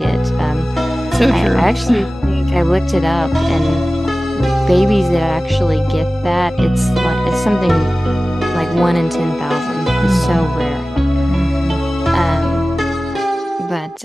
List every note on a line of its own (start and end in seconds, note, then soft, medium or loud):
0.00 0.38 B3 medium
0.00 0.79 G#4 medium
0.00 2.19 B4 medium
0.04 1.09 B1 medium
0.04 2.20 G#5 medium
0.04 2.20 E6 medium
0.40 0.75 B3 soft
0.76 1.12 B3 soft
0.76 1.11 D#4 medium
1.12 2.18 B1 medium
1.12 1.49 B3 soft
1.12 1.90 E4 medium
1.50 1.85 B3 soft
1.87 2.22 B3 soft
2.22 3.28 C#2 medium
2.22 2.56 C#4 medium
2.22 4.39 C#5 medium
2.22 4.39 E5 medium
2.22 6.55 E6 medium
2.58 2.93 C#4 soft
2.95 3.30 C#4 soft
3.31 4.37 E1 medium
3.31 3.67 C#4 soft
3.31 4.08 E4 medium
3.68 4.03 C#4 soft
4.04 4.40 C#4 soft
4.04 4.43 G#4 medium
4.40 5.46 C2 medium
4.40 4.75 C4 medium
4.40 5.47 G4 medium
4.40 6.57 C5 medium
4.40 6.57 G5 medium
4.77 5.12 C4 soft
5.13 5.48 C4 medium
5.50 6.56 G1 medium
5.50 5.86 C4 soft
5.87 6.22 C4 soft
6.23 6.59 C4 soft
6.58 7.64 B1 medium
6.58 8.04 F#3 medium
6.58 7.31 B3 medium
6.58 10.93 B4 medium
6.58 8.76 D#5 medium
6.58 8.76 F#5 medium
6.58 8.76 D#6 medium
6.96 7.68 B3 soft
6.96 7.67 F#4 soft
6.96 7.71 B4 medium
7.32 8.04 B3 soft
7.32 8.40 D#4 medium
7.68 8.78 F#1 medium
7.68 8.77 B3 soft
7.68 8.40 F#4 soft
7.68 8.38 A4 medium
8.05 8.86 F#3 soft
8.05 8.76 B3 soft
8.41 8.85 D#4 medium
8.41 8.77 F#4 soft
8.41 9.49 G#4 medium
8.77 9.84 B1 medium
8.77 10.22 B3 medium
8.77 9.12 B3 medium
8.77 13.12 E5 medium
8.77 10.95 G#5 soft
8.77 10.95 E6 medium
9.14 9.48 B3 soft
9.14 9.87 E4 medium
9.50 9.85 B3 medium
9.50 10.59 G#4 medium
9.50 9.89 G#4 medium
9.86 10.93 B1 medium
9.86 10.21 B3 soft
9.86 11.33 E4 soft
9.86 10.65 B4 medium
10.23 10.57 B3 soft
10.23 10.97 B3 medium
10.59 10.95 B3 soft
10.59 11.04 G#4 medium
10.96 12.02 C#2 medium
10.96 11.32 C#4 medium
10.96 12.41 C#4 medium
10.96 13.13 C#5 medium
10.96 13.13 E6 medium
11.34 11.68 C#4 soft
11.34 12.06 E4 medium
11.70 12.04 C#4 medium
11.70 12.79 A4 medium
12.06 13.12 E1 medium
12.06 12.41 C#4 medium
12.06 12.78 E4 medium
12.06 13.73 E4 soft
12.42 12.78 C#4 soft
12.42 13.23 C#4 medium
12.78 13.15 C#4 soft
12.78 13.13 G#4 medium
13.15 13.96 G4 medium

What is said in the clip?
it. Um so true. I, actually think I looked it up and babies that actually get that, it's like it's something like one in ten thousand. It's mm-hmm. so rare. Mm-hmm. Um but